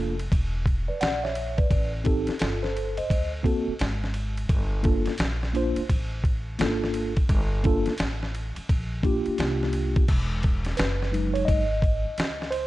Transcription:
0.00 0.28 F1 medium
0.00 0.14 A#3 medium
0.00 0.14 D4 medium
0.00 0.15 F4 medium
0.00 0.18 A4 medium
0.19 ride soft
0.32 0.86 E1 medium
0.32 kick medium
0.32 ride medium
0.66 kick medium
0.66 ride soft
0.88 1.01 B4 soft
0.88 1.00 D5 medium
0.88 muted upright bass stroke soft
1.01 1.68 A#1 medium
1.01 1.22 D5 medium
1.01 1.22 F#5 medium
1.01 snare loud
1.01 hi-hat pedal soft
1.01 ride medium
1.24 1.57 C#5 medium
1.24 1.57 E5 medium
1.24 snare soft
1.35 ride medium
1.57 1.91 B4 medium
1.57 1.91 D5 medium
1.57 kick medium
1.57 ride soft
1.71 2.25 A1 medium
1.71 kick loud
1.71 ride medium
2.04 2.32 C4 medium
2.04 2.33 D#4 medium
2.04 2.33 G4 medium
2.04 2.34 A4 medium
2.04 kick medium
2.04 ride medium
2.27 muted upright bass stroke soft
2.27 snare soft
2.27 ride soft
2.39 2.95 G1 medium
2.39 2.62 F4 soft
2.39 2.62 A4 medium
2.39 snare loud
2.39 hi-hat pedal medium
2.39 ride medium
2.63 2.96 A4 medium
2.63 2.96 C5 medium
2.63 snare soft
2.77 ride soft
2.97 3.31 C5 soft
2.97 3.31 D#5 medium
2.97 muted upright bass stroke soft
2.97 ride soft
3.10 3.65 D2 medium
3.10 kick medium
3.10 ride medium
3.43 3.72 A#3 medium
3.43 3.72 C4 medium
3.43 3.72 F#4 medium
3.43 3.73 A4 medium
3.43 kick medium
3.43 ride medium
3.68 muted upright bass stroke soft
3.79 4.47 G#1 medium
3.79 snare loud
3.79 hi-hat pedal soft
3.79 ride medium
4.04 snare soft
4.14 ride medium
4.37 ride soft
4.49 5.04 G1 loud
4.49 kick loud
4.49 ride medium
4.83 5.11 A#3 medium
4.83 5.11 D4 medium
4.83 5.12 F4 medium
4.83 5.12 A4 medium
4.83 kick medium
4.83 ride medium
5.06 muted upright bass stroke soft
5.06 snare soft
5.06 ride soft
5.18 5.74 A#1 medium
5.18 snare loud
5.18 hi-hat pedal medium
5.18 ride medium
5.43 snare soft
5.54 5.81 A#3 medium
5.54 5.82 D4 medium
5.54 5.83 F4 medium
5.54 5.83 C5 medium
5.54 ride soft
5.76 muted upright bass stroke soft
5.76 ride medium
5.90 6.56 A1 medium
5.90 kick medium
5.90 ride medium
6.24 kick medium
6.24 ride soft
6.59 7.26 G#1 medium
6.59 7.12 A#3 medium
6.59 7.12 D4 medium
6.59 7.12 F4 medium
6.59 7.13 A4 medium
6.59 snare loud
6.59 hi-hat pedal soft
6.59 ride medium
6.84 snare soft
6.94 ride medium
7.17 kick medium
7.17 ride medium
7.29 7.83 G1 loud
7.29 kick loud
7.29 ride medium
7.64 7.91 A#3 medium
7.64 7.92 D4 medium
7.64 7.92 F4 medium
7.64 7.92 A4 loud
7.64 kick medium
7.64 ride medium
7.86 muted upright bass stroke soft
7.86 snare soft
7.86 ride soft
7.98 8.53 A1 medium
7.98 snare loud
7.98 hi-hat pedal medium
7.98 ride medium
8.23 snare soft
8.35 ride soft
8.56 muted upright bass stroke soft
8.56 ride soft
8.69 9.23 A#1 medium
8.69 kick loud
8.69 ride medium
9.03 10.03 A#3 medium
9.03 10.03 D4 medium
9.03 10.04 F4 medium
9.03 10.04 G4 medium
9.03 kick medium
9.03 ride medium
9.26 muted upright bass stroke soft
9.26 ride soft
9.38 10.05 C2 medium
9.38 snare medium
9.38 hi-hat pedal soft
9.38 ride medium
9.63 snare soft
9.73 ride medium
9.96 kick loud
9.96 ride soft
10.08 10.75 E1 loud
10.08 kick loud
10.08 crash medium
10.08 ride medium
10.43 kick medium
10.43 ride medium
10.65 snare soft
10.65 ride soft
10.77 11.45 F#1 medium
10.77 11.36 B4 medium
10.77 snare loud
10.77 hi-hat pedal medium
10.77 ride medium
11.02 snare soft
11.12 11.62 F#3 soft
11.12 11.63 G#3 soft
11.12 11.63 D#4 medium
11.12 ride soft
11.34 11.47 C#5 medium
11.34 ride soft
11.45 12.02 G#1 medium
11.45 12.54 D#5 medium
11.45 kick medium
11.45 ride medium
11.82 kick medium
11.82 ride soft
12.05 muted upright bass stroke soft
12.18 12.66 C#2 medium
12.18 snare loud
12.18 hi-hat pedal soft
12.18 ride medium
12.42 snare soft
12.51 12.66 C5 medium
12.51 ride medium

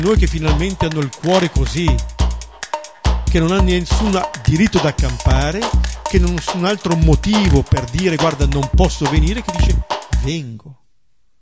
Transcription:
0.00 finger snap soft
0.03 finger snap soft
0.06 finger snap soft
0.06 closed hi-hat medium
0.08 finger snap soft
0.11 finger snap soft
0.14 finger snap soft
0.14 kick loud
0.14 closed hi-hat soft
0.27 closed hi-hat medium
0.38 closed hi-hat soft
0.48 kick loud
0.48 clap loud
0.59 closed hi-hat medium
0.70 closed hi-hat medium
0.81 cowbell medium
0.91 finger snap medium
1.02 finger snap medium
1.02 closed hi-hat medium
1.13 closed hi-hat medium
1.24 finger snap soft
1.24 closed hi-hat soft
1.26 finger snap soft
1.29 finger snap soft
1.32 finger snap medium
1.34 finger snap medium
1.34 clap loud
1.34 closed hi-hat medium
1.37 finger snap medium
1.40 finger snap medium
1.42 finger snap medium
1.45 finger snap medium
1.45 closed hi-hat soft
1.56 kick medium
1.56 closed hi-hat medium
1.66 finger snap medium
1.66 closed hi-hat soft
1.77 closed hi-hat medium
1.88 kick loud
1.88 closed hi-hat soft
1.88 cowbell loud
1.99 closed hi-hat medium
2.09 closed hi-hat soft
2.20 kick loud
2.20 clap loud
2.20 closed hi-hat medium
2.31 closed hi-hat medium
2.41 closed hi-hat medium
2.63 finger snap medium
2.63 closed hi-hat medium
2.74 finger snap medium
2.74 closed hi-hat medium
2.74 cowbell loud
2.84 closed hi-hat medium
3.06 finger snap medium
3.06 kick loud
3.06 clap loud
3.06 closed hi-hat medium
3.27 kick medium
3.27 closed hi-hat medium
3.38 finger snap medium
3.49 closed hi-hat medium
3.59 kick loud
3.59 closed hi-hat medium
3.59 cowbell loud
3.70 closed hi-hat medium
3.81 closed hi-hat soft
3.91 kick loud
3.91 clap loud
3.91 closed hi-hat medium
3.99 clap medium
3.99 closed hi-hat soft
4.06 clap medium
4.06 closed hi-hat soft
4.09 closed hi-hat soft
4.13 closed hi-hat medium
4.16 closed hi-hat soft
4.20 closed hi-hat soft
4.24 closed hi-hat soft
4.24 cowbell medium
4.34 finger snap medium
4.34 closed hi-hat medium
4.45 finger snap medium
4.56 closed hi-hat medium
4.66 finger snap medium
4.66 closed hi-hat soft
4.77 clap loud
4.77 closed hi-hat medium
4.88 finger snap medium
4.99 kick medium
4.99 closed hi-hat medium
4.99 crash loud
5.09 finger snap medium
5.09 closed hi-hat soft
5.20 closed hi-hat medium
5.20 cowbell soft
5.25 cowbell soft
5.31 finger snap medium
5.31 kick loud
5.31 closed hi-hat medium
5.31 cowbell medium
5.36 cowbell medium
5.41 closed hi-hat medium
5.52 closed hi-hat soft
5.63 finger snap medium
5.63 clap loud
5.63 closed hi-hat medium
5.65 closed hi-hat medium
5.71 kick loud
5.71 closed hi-hat soft
5.74 closed hi-hat medium
5.84 finger snap medium
5.84 closed hi-hat soft
5.87 closed hi-hat soft
5.90 closed hi-hat medium
5.92 closed hi-hat medium
6.06 closed hi-hat medium
6.06 cowbell medium
6.09 closed hi-hat medium
6.13 closed hi-hat medium
6.16 kick loud
6.16 closed hi-hat medium
6.20 closed hi-hat soft
6.24 closed hi-hat soft
6.27 closed hi-hat medium
6.38 finger snap medium
6.49 clap loud
6.49 closed hi-hat medium
6.49 cowbell medium
6.59 closed hi-hat soft
6.66 finger snap medium
6.66 closed hi-hat soft
6.70 closed hi-hat medium
6.74 closed hi-hat soft
6.81 closed hi-hat soft
6.91 finger snap medium
6.91 closed hi-hat medium
6.91 cowbell medium
7.02 kick loud
7.02 closed hi-hat medium
7.13 closed hi-hat medium
7.24 finger snap medium
7.24 closed hi-hat soft
7.34 clap loud
7.34 closed hi-hat medium
7.45 finger snap medium
7.45 kick medium
7.45 closed hi-hat medium
7.48 finger snap medium
7.48 kick medium
7.50 finger snap medium
7.50 kick medium
7.53 finger snap soft
7.53 kick medium
7.53 closed hi-hat medium
7.66 closed hi-hat soft
7.77 finger snap medium
7.77 closed hi-hat medium
7.77 cowbell medium
7.88 closed hi-hat medium
7.99 finger snap medium
7.99 closed hi-hat medium
8.09 closed hi-hat soft
8.13 closed hi-hat soft
8.16 clap loud
8.16 closed hi-hat soft
8.20 closed hi-hat medium
8.24 closed hi-hat soft
8.27 finger snap medium
8.27 closed hi-hat soft
8.31 closed hi-hat medium
8.41 kick medium
8.41 closed hi-hat medium
8.52 finger snap medium
8.52 closed hi-hat soft
8.63 closed hi-hat medium
8.63 cowbell medium
8.74 kick loud
8.84 finger snap medium
8.84 closed hi-hat medium
8.95 closed hi-hat soft
9.06 finger snap medium
9.06 clap loud
9.06 closed hi-hat medium
9.16 kick loud
9.16 closed hi-hat medium
9.27 closed hi-hat medium
9.38 finger snap soft
9.49 closed hi-hat medium
9.49 cowbell medium
9.54 closed hi-hat medium
9.54 cowbell medium
9.59 finger snap medium
9.59 kick loud
9.59 closed hi-hat medium
9.63 kick loud
9.63 closed hi-hat soft
9.63 cowbell medium
9.66 kick medium
9.70 kick medium
9.70 closed hi-hat medium
9.74 kick medium
9.77 kick soft
9.91 finger snap medium
9.91 clap loud
9.91 cowbell medium
10.02 closed hi-hat medium
10.13 finger snap medium
10.13 kick medium
10.13 closed hi-hat medium
10.24 closed hi-hat soft

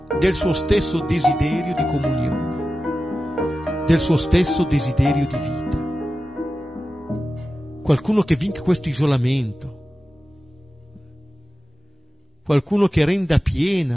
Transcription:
0.00 0.13 D#2 soft
0.00 0.15 D#3 soft
0.00 0.15 A#3 soft
0.00 0.15 F#4 soft
0.00 0.15 D#5 medium
0.11 1.74 D#2 soft
0.11 0.42 A#4 medium
0.41 0.87 D#3 soft
0.41 1.24 D#5 medium
0.72 1.15 A#3 soft
1.00 1.42 F#4 soft
1.24 1.68 D#4 soft
1.24 1.78 F#5 medium
1.51 1.78 A#3 soft
1.77 3.34 D#2 soft
1.77 2.04 F5 medium
2.04 2.47 D#3 soft
2.04 2.83 D#5 medium
2.32 2.73 B3 soft
2.58 3.00 G#4 soft
2.84 3.27 D#4 soft
2.84 3.38 B4 medium
3.11 3.38 B3 soft
3.38 5.03 D#2 medium
3.38 3.66 A#4 medium
3.67 4.11 D#3 soft
3.67 4.49 D#5 medium
3.95 4.39 C#4 soft
4.23 4.67 G4 soft
4.47 4.94 D#4 soft
4.47 5.05 G5 medium
4.79 5.07 C#4 soft
5.05 7.05 D#2 soft
5.05 5.35 F5 medium
5.33 5.87 D#3 soft
5.33 6.35 D#5 medium
5.66 6.21 B3 soft
6.00 6.58 G#4 soft
6.36 6.96 D#4 soft
6.36 7.09 B4 soft
6.75 7.10 B3 soft
7.09 10.77 D#2 soft
7.09 10.77 A#2 soft
7.09 8.50 D#5 soft
8.47 12.14 F#4 soft
8.47 12.15 A#4 soft
8.51 12.18 D#5 soft

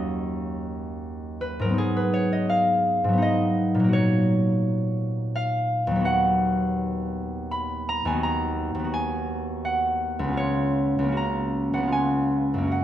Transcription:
0.00 1.71 D#2 medium
0.00 1.63 F#3 soft
0.00 1.75 A#3 soft
0.00 3.45 F#4 soft
0.00 1.29 A#4 medium
0.00 2.31 D#5 medium
1.41 1.72 B4 medium
1.59 3.03 G#2 medium
1.59 1.91 A#4 medium
1.64 3.07 F#3 soft
1.69 3.12 B3 soft
1.73 3.16 D#4 soft
1.78 3.96 G#4 medium
1.96 2.26 B4 medium
2.14 2.43 C#5 medium
2.33 2.62 D#5 medium
2.49 3.71 F5 medium
3.04 3.88 G#2 medium
3.09 3.78 F#3 soft
3.13 3.92 B3 soft
3.18 3.94 D#4 soft
3.22 3.97 D#5 medium
3.75 5.98 A#2 medium
3.79 5.90 F#3 soft
3.84 6.03 A#3 soft
3.89 5.99 F#4 soft
3.93 6.07 C#5 medium
5.36 6.53 F5 medium
5.87 8.04 D#2 medium
5.87 9.81 F#3 soft
5.96 8.09 B3 soft
6.00 8.12 F#4 soft
6.05 9.64 F#5 medium
7.51 11.19 B5 medium
7.89 8.19 A#5 medium
8.05 8.73 D#2 medium
8.05 8.36 G#5 medium
8.10 8.78 B3 soft
8.10 8.83 F#4 soft
8.23 9.43 A#5 medium
8.75 10.31 D#2 soft
8.79 10.22 B3 soft
8.84 10.36 F#4 soft
8.94 11.20 G#5 medium
9.65 10.40 F#5 medium
10.19 10.97 C#2 soft
10.23 11.13 B3 soft
10.28 11.07 C#4 soft
10.33 11.17 F4 soft
10.37 12.84 C#5 medium
10.99 11.72 C#2 soft
11.03 11.88 A#3 soft
11.08 11.82 C#4 soft
11.08 11.92 F#4 soft
11.17 11.95 A#5 medium
11.73 12.66 C#2 soft
11.73 12.05 F#5 medium
11.78 12.68 B3 soft
11.83 12.62 C#4 soft
11.88 12.73 F4 soft
11.92 12.75 G#5 medium
12.54 12.84 F#2 soft
12.58 12.84 A#3 soft
12.63 12.84 C#4 soft
12.67 12.84 F#4 soft
12.72 12.84 F#5 medium

